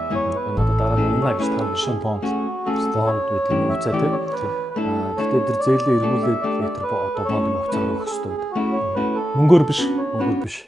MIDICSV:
0, 0, Header, 1, 4, 480
1, 0, Start_track
1, 0, Key_signature, 3, "minor"
1, 0, Tempo, 419287
1, 648, Time_signature, 3, 2, 24, 8
1, 11951, End_track
2, 0, Start_track
2, 0, Title_t, "Accordion"
2, 0, Program_c, 0, 21
2, 0, Note_on_c, 0, 76, 96
2, 162, Note_off_c, 0, 76, 0
2, 172, Note_on_c, 0, 73, 97
2, 405, Note_on_c, 0, 71, 78
2, 424, Note_off_c, 0, 73, 0
2, 650, Note_off_c, 0, 71, 0
2, 656, Note_on_c, 0, 69, 88
2, 1393, Note_on_c, 0, 73, 81
2, 1571, Note_off_c, 0, 69, 0
2, 1612, Note_on_c, 0, 71, 82
2, 1627, Note_off_c, 0, 73, 0
2, 1840, Note_on_c, 0, 69, 86
2, 1871, Note_off_c, 0, 71, 0
2, 2078, Note_on_c, 0, 68, 87
2, 2093, Note_off_c, 0, 69, 0
2, 2319, Note_off_c, 0, 68, 0
2, 2336, Note_on_c, 0, 68, 68
2, 2559, Note_on_c, 0, 66, 64
2, 2584, Note_off_c, 0, 68, 0
2, 3045, Note_on_c, 0, 69, 89
2, 3069, Note_off_c, 0, 66, 0
2, 3510, Note_on_c, 0, 73, 100
2, 3552, Note_off_c, 0, 69, 0
2, 4232, Note_on_c, 0, 76, 92
2, 4279, Note_off_c, 0, 73, 0
2, 4419, Note_off_c, 0, 76, 0
2, 4436, Note_on_c, 0, 76, 69
2, 4482, Note_on_c, 0, 74, 94
2, 4501, Note_off_c, 0, 76, 0
2, 4718, Note_on_c, 0, 73, 91
2, 4750, Note_off_c, 0, 74, 0
2, 4865, Note_off_c, 0, 73, 0
2, 4882, Note_on_c, 0, 73, 54
2, 4952, Note_on_c, 0, 71, 103
2, 4973, Note_off_c, 0, 73, 0
2, 5369, Note_off_c, 0, 71, 0
2, 5386, Note_on_c, 0, 71, 62
2, 5447, Note_on_c, 0, 69, 82
2, 5463, Note_off_c, 0, 71, 0
2, 5919, Note_on_c, 0, 73, 97
2, 5948, Note_off_c, 0, 69, 0
2, 6405, Note_on_c, 0, 74, 108
2, 6423, Note_off_c, 0, 73, 0
2, 7127, Note_on_c, 0, 76, 91
2, 7162, Note_off_c, 0, 74, 0
2, 7340, Note_on_c, 0, 74, 90
2, 7377, Note_off_c, 0, 76, 0
2, 7552, Note_off_c, 0, 74, 0
2, 7566, Note_on_c, 0, 76, 60
2, 7590, Note_on_c, 0, 74, 72
2, 7628, Note_off_c, 0, 76, 0
2, 7821, Note_on_c, 0, 71, 102
2, 7825, Note_off_c, 0, 74, 0
2, 8185, Note_on_c, 0, 69, 80
2, 8219, Note_off_c, 0, 71, 0
2, 8302, Note_on_c, 0, 73, 86
2, 8327, Note_off_c, 0, 69, 0
2, 8794, Note_on_c, 0, 71, 82
2, 8820, Note_off_c, 0, 73, 0
2, 9152, Note_on_c, 0, 69, 63
2, 9185, Note_off_c, 0, 71, 0
2, 9197, Note_off_c, 0, 69, 0
2, 9221, Note_on_c, 0, 68, 61
2, 9226, Note_on_c, 0, 69, 68
2, 9249, Note_off_c, 0, 68, 0
2, 9273, Note_on_c, 0, 68, 95
2, 9290, Note_off_c, 0, 69, 0
2, 9437, Note_off_c, 0, 68, 0
2, 9482, Note_on_c, 0, 68, 66
2, 9570, Note_off_c, 0, 68, 0
2, 9587, Note_on_c, 0, 68, 98
2, 9751, Note_on_c, 0, 66, 71
2, 9752, Note_off_c, 0, 68, 0
2, 9987, Note_on_c, 0, 73, 93
2, 10021, Note_off_c, 0, 66, 0
2, 10241, Note_on_c, 0, 71, 92
2, 10247, Note_off_c, 0, 73, 0
2, 10476, Note_on_c, 0, 69, 91
2, 10505, Note_off_c, 0, 71, 0
2, 11187, Note_on_c, 0, 71, 66
2, 11221, Note_off_c, 0, 69, 0
2, 11420, Note_on_c, 0, 73, 73
2, 11455, Note_off_c, 0, 71, 0
2, 11661, Note_on_c, 0, 71, 88
2, 11679, Note_off_c, 0, 73, 0
2, 11779, Note_off_c, 0, 71, 0
2, 11911, Note_on_c, 0, 71, 71
2, 11951, Note_off_c, 0, 71, 0
2, 11951, End_track
3, 0, Start_track
3, 0, Title_t, "Hollow-body jazz guitar"
3, 0, Program_c, 1, 26
3, 119, Note_on_c, 1, 56, 71
3, 127, Note_on_c, 1, 64, 54
3, 131, Note_on_c, 1, 59, 51
3, 140, Note_on_c, 1, 68, 64
3, 391, Note_off_c, 1, 56, 0
3, 395, Note_off_c, 1, 64, 0
3, 399, Note_off_c, 1, 59, 0
3, 399, Note_off_c, 1, 68, 0
3, 1102, Note_on_c, 1, 57, 59
3, 1111, Note_on_c, 1, 61, 52
3, 1120, Note_on_c, 1, 64, 60
3, 1128, Note_on_c, 1, 68, 59
3, 1367, Note_off_c, 1, 57, 0
3, 1369, Note_off_c, 1, 61, 0
3, 1369, Note_off_c, 1, 64, 0
3, 1369, Note_off_c, 1, 68, 0
3, 1589, Note_on_c, 1, 57, 61
3, 1599, Note_on_c, 1, 64, 66
3, 1601, Note_on_c, 1, 61, 57
3, 1608, Note_on_c, 1, 68, 70
3, 1853, Note_off_c, 1, 57, 0
3, 1854, Note_off_c, 1, 61, 0
3, 1857, Note_off_c, 1, 64, 0
3, 1859, Note_off_c, 1, 68, 0
3, 2546, Note_on_c, 1, 57, 57
3, 2551, Note_on_c, 1, 61, 56
3, 2555, Note_on_c, 1, 66, 57
3, 2561, Note_on_c, 1, 68, 53
3, 2814, Note_off_c, 1, 57, 0
3, 2817, Note_off_c, 1, 61, 0
3, 2819, Note_off_c, 1, 66, 0
3, 2819, Note_off_c, 1, 68, 0
3, 3050, Note_on_c, 1, 57, 62
3, 3054, Note_on_c, 1, 61, 46
3, 3055, Note_on_c, 1, 66, 53
3, 3064, Note_on_c, 1, 68, 50
3, 3307, Note_off_c, 1, 61, 0
3, 3309, Note_off_c, 1, 57, 0
3, 3310, Note_off_c, 1, 66, 0
3, 3312, Note_off_c, 1, 68, 0
3, 4007, Note_on_c, 1, 52, 61
3, 4012, Note_on_c, 1, 61, 57
3, 4016, Note_on_c, 1, 57, 49
3, 4021, Note_on_c, 1, 64, 55
3, 4021, Note_on_c, 1, 67, 61
3, 4266, Note_off_c, 1, 52, 0
3, 4268, Note_off_c, 1, 57, 0
3, 4269, Note_off_c, 1, 61, 0
3, 4270, Note_off_c, 1, 67, 0
3, 4272, Note_off_c, 1, 64, 0
3, 4493, Note_on_c, 1, 52, 55
3, 4500, Note_on_c, 1, 57, 53
3, 4505, Note_on_c, 1, 61, 52
3, 4508, Note_on_c, 1, 67, 74
3, 4514, Note_on_c, 1, 64, 50
3, 4747, Note_off_c, 1, 52, 0
3, 4752, Note_off_c, 1, 61, 0
3, 4753, Note_off_c, 1, 57, 0
3, 4753, Note_off_c, 1, 64, 0
3, 4755, Note_off_c, 1, 67, 0
3, 5449, Note_on_c, 1, 57, 74
3, 5460, Note_on_c, 1, 62, 52
3, 5466, Note_on_c, 1, 64, 50
3, 5472, Note_on_c, 1, 69, 62
3, 5705, Note_off_c, 1, 57, 0
3, 5707, Note_off_c, 1, 62, 0
3, 5712, Note_off_c, 1, 64, 0
3, 5712, Note_off_c, 1, 69, 0
3, 5935, Note_on_c, 1, 57, 58
3, 5944, Note_on_c, 1, 62, 43
3, 5944, Note_on_c, 1, 64, 50
3, 5951, Note_on_c, 1, 69, 64
3, 6185, Note_off_c, 1, 57, 0
3, 6187, Note_off_c, 1, 62, 0
3, 6189, Note_off_c, 1, 64, 0
3, 6193, Note_off_c, 1, 69, 0
3, 6897, Note_on_c, 1, 62, 50
3, 6903, Note_on_c, 1, 57, 66
3, 6908, Note_on_c, 1, 67, 49
3, 6912, Note_on_c, 1, 69, 69
3, 7146, Note_off_c, 1, 62, 0
3, 7150, Note_off_c, 1, 57, 0
3, 7150, Note_off_c, 1, 67, 0
3, 7154, Note_off_c, 1, 69, 0
3, 7370, Note_on_c, 1, 57, 60
3, 7377, Note_on_c, 1, 62, 39
3, 7377, Note_on_c, 1, 67, 56
3, 7386, Note_on_c, 1, 69, 50
3, 7624, Note_off_c, 1, 57, 0
3, 7625, Note_off_c, 1, 62, 0
3, 7628, Note_off_c, 1, 67, 0
3, 7630, Note_off_c, 1, 69, 0
3, 8342, Note_on_c, 1, 57, 66
3, 8346, Note_on_c, 1, 61, 50
3, 8354, Note_on_c, 1, 69, 68
3, 8355, Note_on_c, 1, 64, 49
3, 8591, Note_off_c, 1, 57, 0
3, 8594, Note_off_c, 1, 61, 0
3, 8596, Note_off_c, 1, 64, 0
3, 8597, Note_off_c, 1, 69, 0
3, 8839, Note_on_c, 1, 57, 66
3, 8844, Note_on_c, 1, 61, 49
3, 8850, Note_on_c, 1, 64, 54
3, 8854, Note_on_c, 1, 69, 54
3, 9082, Note_off_c, 1, 57, 0
3, 9082, Note_off_c, 1, 61, 0
3, 9083, Note_off_c, 1, 69, 0
3, 9086, Note_off_c, 1, 64, 0
3, 9793, Note_on_c, 1, 57, 67
3, 9801, Note_on_c, 1, 61, 43
3, 9805, Note_on_c, 1, 66, 57
3, 9811, Note_on_c, 1, 64, 51
3, 10035, Note_off_c, 1, 57, 0
3, 10035, Note_off_c, 1, 61, 0
3, 10041, Note_off_c, 1, 66, 0
3, 10042, Note_off_c, 1, 64, 0
3, 10263, Note_on_c, 1, 57, 62
3, 10267, Note_on_c, 1, 61, 50
3, 10272, Note_on_c, 1, 66, 64
3, 10277, Note_on_c, 1, 64, 46
3, 10508, Note_off_c, 1, 57, 0
3, 10511, Note_off_c, 1, 64, 0
3, 10512, Note_off_c, 1, 61, 0
3, 10512, Note_off_c, 1, 66, 0
3, 11200, Note_on_c, 1, 59, 59
3, 11202, Note_on_c, 1, 61, 53
3, 11210, Note_on_c, 1, 66, 67
3, 11213, Note_on_c, 1, 62, 50
3, 11453, Note_off_c, 1, 59, 0
3, 11455, Note_off_c, 1, 61, 0
3, 11458, Note_off_c, 1, 62, 0
3, 11458, Note_off_c, 1, 66, 0
3, 11673, Note_on_c, 1, 61, 48
3, 11682, Note_on_c, 1, 59, 61
3, 11685, Note_on_c, 1, 62, 52
3, 11690, Note_on_c, 1, 66, 55
3, 11930, Note_off_c, 1, 61, 0
3, 11931, Note_off_c, 1, 59, 0
3, 11934, Note_off_c, 1, 62, 0
3, 11937, Note_off_c, 1, 66, 0
3, 11951, End_track
4, 0, Start_track
4, 0, Title_t, "Upright bass"
4, 0, Program_c, 2, 32
4, 651, Note_on_c, 2, 33, 83
4, 1277, Note_off_c, 2, 33, 0
4, 11951, End_track
0, 0, End_of_file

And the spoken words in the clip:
энэ одоо дараа нь унна гэж таам гэж бонд бонд гэдэг юм хувьцаа тий. Аа тэгтээ тэр зээлээ эргүүлээд яг тэр одоо бонд юм хувьцаагаар өгөх хэрэгтэй байдаг. Мөнгөөр биш, мөнгөөр биш.